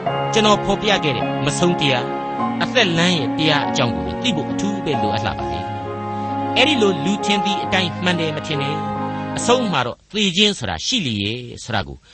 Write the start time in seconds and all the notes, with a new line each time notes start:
0.06 C#2 C#3 F3 G#3 C#4 F4 G#4 C#5 F5
0.44 F3 F4 G#4
0.82 G#3 C#4 F4 G#4
1.19 F3 G#3 C#4 F4 G#4 C#5 F5 G#5
1.57 G#3 C#4 F4
1.99 F3 F4 G#4
2.37 A#1 A#2 F#3 A#3 C4 C#4 A#4 F#5 C6
2.78 F#3 A#3 F#4
3.18 A#3 C#4 A#4
3.60 F#3 A#3 F#4 C#5 F#5 A#5
3.65 A#3
4.03 A#3 C#4 F#4 A#4
4.46 F#3 A#3 C#4 F#4
4.90 G#1 G#2 F3 G#3 C#4 F4 C#5 F5 G#5
5.38 F3 F4 G#4
5.83 G#3 C#4 F4 G#4
6.29 F3 C#4 F4 G#4
6.74 G#3 C#4 F4
7.19 F3 F4 G#4
7.63 G#2 D#3 G#3 C4 C5
8.09 D#3 D#4 G#4
8.51 G#3 C4 G#4 C5
8.96 D#3 C4 D#4 G#4
9.40 G#3 C4 D#4 C5